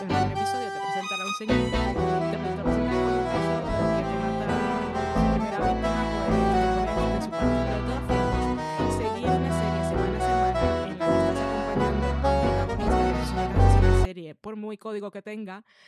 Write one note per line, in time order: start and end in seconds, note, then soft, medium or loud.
0.10 0.27 G1 loud
0.10 0.24 B2 medium
0.10 0.25 D3 medium
0.10 0.25 G3 medium
0.10 0.25 B3 medium
0.10 0.25 D4 loud
0.10 0.23 F#4 medium
0.10 0.24 G4 loud
0.10 0.23 F#5 medium
0.35 1.00 G4 medium
0.35 0.99 G5 medium
0.79 1.01 B5 medium
1.02 1.23 D#6 loud
1.24 1.35 D#6 medium
1.48 1.67 B1 medium
1.48 1.64 F#3 medium
1.48 1.64 A3 loud
1.48 1.64 B3 medium
1.48 1.64 B3 loud
1.48 1.64 D#4 medium
1.48 1.64 F#4 medium
1.48 1.92 B5 medium
1.72 1.90 B1 loud
1.72 1.87 F#3 medium
1.72 1.87 A3 medium
1.72 1.85 A3 medium
1.72 1.87 B3 medium
1.72 1.87 B3 loud
1.72 1.87 D#4 medium
1.72 1.87 F#4 loud
1.72 1.85 A4 medium
1.86 1.92 G3 medium
1.86 1.91 G4 medium
1.95 2.62 E2 medium
1.95 2.61 E3 medium
1.95 2.19 F#3 medium
1.95 2.61 G3 medium
1.95 2.62 B3 medium
1.95 2.62 E4 medium
1.95 2.18 F#4 medium
1.95 2.62 G4 medium
2.20 2.31 E3 soft
2.20 2.30 E4 medium
2.44 2.54 F#3 medium
2.44 2.54 F#4 medium
2.63 3.30 B1 medium
2.63 3.31 B1 medium
2.63 3.30 B2 medium
2.63 3.29 E3 medium
2.63 3.30 B3 medium
2.63 3.31 B3 medium
2.63 3.30 E4 medium
2.63 2.76 G4 medium
2.63 3.30 B4 medium
2.67 2.77 G3 medium
2.67 3.31 E4 medium
2.90 3.21 F#3 medium
2.90 3.24 F#4 medium
3.24 3.56 E3 medium
3.24 3.58 E4 medium
3.32 3.53 E2 medium
3.32 3.53 E3 medium
3.32 3.53 G3 medium
3.32 3.52 B3 medium
3.32 3.53 B3 medium
3.32 3.52 E4 medium
3.32 3.52 G4 medium
3.32 3.53 G4 medium
3.58 3.61 D#3 medium
3.58 3.63 C4 medium
3.58 3.60 D#4 medium
3.62 3.68 F#1 soft
3.62 3.68 F#1 medium
3.62 3.68 D#3 medium
3.62 3.68 D#4 medium
3.67 3.73 G1 medium
3.67 4.00 E3 medium
3.67 3.99 E4 medium
3.74 3.79 G#1 medium
3.78 4.45 A1 medium
3.78 4.45 A2 medium
3.78 4.44 E3 medium
3.78 4.44 A3 medium
3.78 4.44 C4 medium
3.78 4.45 C4 medium
3.78 4.44 G4 medium
3.82 4.46 G4 medium
4.02 4.45 C3 medium
4.02 4.45 C4 medium
4.47 5.12 E1 medium
4.47 5.13 E1 loud
4.47 5.13 E2 medium
4.47 5.13 C3 medium
4.47 5.12 E3 medium
4.47 5.12 A3 medium
4.47 4.90 B3 medium
4.47 5.12 E4 medium
4.47 5.12 G4 medium
4.47 4.90 B4 medium
4.51 5.14 G4 medium
4.94 5.36 C3 medium
4.94 5.35 C4 medium
5.15 5.34 A1 medium
5.15 5.35 A1 loud
5.15 5.34 A2 medium
5.15 5.34 E3 medium
5.15 5.34 A3 medium
5.15 5.34 C4 medium
5.15 5.34 G4 medium
5.15 5.35 G4 medium
5.39 5.50 A3 medium
5.39 5.50 A4 medium
5.51 5.56 G3 medium
5.51 5.55 G4 medium
5.58 6.25 A1 loud
5.58 6.25 A2 medium
5.58 6.24 E3 medium
5.58 6.24 A3 medium
5.58 6.25 A3 medium
5.58 6.25 C4 medium
5.58 6.25 E4 medium
5.58 6.25 F#4 medium
5.58 5.71 F#4 medium
5.62 5.72 F#3 medium
5.62 6.26 F#4 medium
5.83 6.26 E3 medium
5.83 6.30 E4 medium
6.26 6.92 A1 medium
6.26 6.93 A1 medium
6.26 6.92 A2 medium
6.26 6.91 E3 medium
6.26 6.92 A3 medium
6.26 6.93 C4 medium
6.26 6.92 E4 medium
6.26 6.92 F#4 medium
6.30 6.50 G3 medium
6.30 6.93 F#4 medium
6.30 6.53 G4 medium
6.53 6.84 F#3 medium
6.53 6.83 F#4 medium
6.86 7.17 E3 medium
6.86 7.17 E4 medium
6.95 7.15 A1 medium
6.95 7.15 A2 medium
6.95 7.15 E3 medium
6.95 7.15 A3 medium
6.95 7.15 C4 medium
6.95 7.15 E4 medium
6.95 7.15 F#4 medium
7.20 7.25 D#3 medium
7.20 7.25 D#4 medium
7.32 7.63 E3 medium
7.32 7.62 E4 medium
7.39 8.06 B1 medium
7.39 8.06 B2 medium
7.39 8.05 E3 medium
7.39 8.05 G3 medium
7.39 8.05 B3 medium
7.39 8.06 B3 medium
7.39 8.05 E4 medium
7.39 8.06 G4 loud
7.39 8.07 G4 medium
7.66 7.76 C3 medium
7.66 7.75 C4 medium
7.87 7.97 C3 medium
7.87 7.97 C4 medium
8.08 8.28 B1 loud
8.08 8.28 B1 medium
8.08 8.28 B2 medium
8.08 8.28 E3 medium
8.08 8.28 G3 medium
8.08 8.28 B3 medium
8.08 8.52 B3 medium
8.08 8.28 E4 medium
8.08 8.28 G4 medium
8.08 8.52 B4 medium
8.31 8.51 B1 medium
8.31 8.51 B2 medium
8.31 8.51 D#3 medium
8.31 8.51 F#3 medium
8.31 8.51 B3 medium
8.31 8.51 D#4 medium
8.31 8.51 F#4 medium
8.57 8.99 D#3 medium
8.57 9.03 D#4 medium
8.77 8.98 F#1 medium
8.77 8.98 F#2 medium
8.77 8.98 D#3 medium
8.77 8.98 F#3 medium
8.77 8.97 B3 medium
8.77 8.98 B3 medium
8.77 8.97 D#4 medium
8.77 8.97 F#4 medium
8.77 8.98 F#4 medium
9.03 9.13 A3 medium
9.03 9.14 A4 medium
9.14 9.19 G3 medium
9.14 9.19 G4 medium
9.22 9.89 E2 medium
9.22 9.90 E2 medium
9.22 9.90 E3 medium
9.22 9.36 F#3 medium
9.22 9.89 G3 medium
9.22 9.90 B3 medium
9.22 9.89 E4 medium
9.22 9.90 F#4 medium
9.22 9.36 F#4 loud
9.22 9.90 F#4 medium
9.50 9.91 E3 medium
9.50 9.91 E4 medium
9.91 10.58 B1 medium
9.91 10.58 B2 medium
9.91 10.57 E3 medium
9.91 10.58 F#3 medium
9.91 10.59 B3 medium
9.91 10.58 E4 medium
9.91 10.58 F#4 medium
9.91 10.59 F#4 medium
9.96 10.05 G3 medium
9.96 10.06 G4 medium
10.19 10.49 F#3 medium
10.19 10.49 F#4 loud
10.54 10.84 E3 medium
10.54 10.84 E4 medium
10.61 10.81 E2 medium
10.61 10.80 E3 medium
10.61 10.80 G3 medium
10.61 10.80 B3 medium
10.61 10.80 E4 medium
10.61 10.80 F#4 medium
10.88 10.93 D#3 medium
10.88 10.92 D#4 medium
11.00 11.29 E3 medium
11.00 11.29 E4 medium
11.06 11.71 F#1 medium
11.06 11.72 F#2 medium
11.06 11.71 E3 medium
11.06 11.72 F#3 medium
11.06 11.71 A#3 medium
11.06 11.72 A#3 medium
11.06 11.72 C#4 medium
11.06 11.71 E4 medium
11.06 11.71 F#4 loud
11.10 11.73 F#4 medium
11.34 11.74 C#3 medium
11.34 11.74 C#4 medium
11.74 12.39 C#2 medium
11.74 12.39 C#3 medium
11.74 12.39 E3 medium
11.74 12.38 A#3 medium
11.74 12.39 A#3 medium
11.74 12.40 C#4 medium
11.74 12.38 E4 medium
11.74 12.38 F#4 medium
11.78 11.88 B3 medium
11.78 12.41 F#4 medium
11.78 11.88 B4 medium
12.02 12.11 B3 medium
12.02 12.11 B4 medium
12.23 12.64 C#3 medium
12.23 12.64 C#4 loud
12.42 12.61 F#1 loud
12.42 12.61 F#2 medium
12.42 12.61 E3 medium
12.42 12.61 F#3 medium
12.42 12.61 A#3 medium
12.42 12.61 C#4 medium
12.42 12.61 E4 medium
12.42 12.61 F#4 medium
12.68 12.75 G#1 medium
12.68 12.76 G#1 soft
12.68 12.73 A#3 medium
12.68 12.73 A#4 medium
12.76 12.81 A1 medium
12.76 12.88 G#3 medium
12.76 12.88 G#4 medium
12.81 12.87 A#1 medium
12.81 12.86 A#1 medium
12.86 13.52 B1 loud
12.86 13.52 B1 medium
12.86 13.52 B2 loud
12.86 13.51 D#3 medium
12.86 13.52 A3 medium
12.86 13.52 B3 medium
12.86 13.53 B3 medium
12.86 13.52 D#4 medium
12.86 13.53 F#4 medium
12.86 13.52 A4 medium
12.90 13.10 F#3 medium
12.90 13.10 F#4 loud
13.13 13.23 D#3 medium
13.13 13.23 D#4 medium
13.35 13.45 F#3 medium
13.35 13.46 F#4 medium
13.54 14.05 F#1 loud
13.54 14.05 F#1 medium
13.54 14.05 F#2 medium
13.54 14.05 D#3 medium
13.54 13.78 G3 medium
13.54 14.05 A3 medium
13.54 14.05 B3 medium
13.54 14.05 D#4 medium
13.54 14.05 F#4 medium
13.54 14.05 A4 medium
13.59 13.79 G4 medium
13.80 14.01 F#3 medium
13.80 14.03 F#4 loud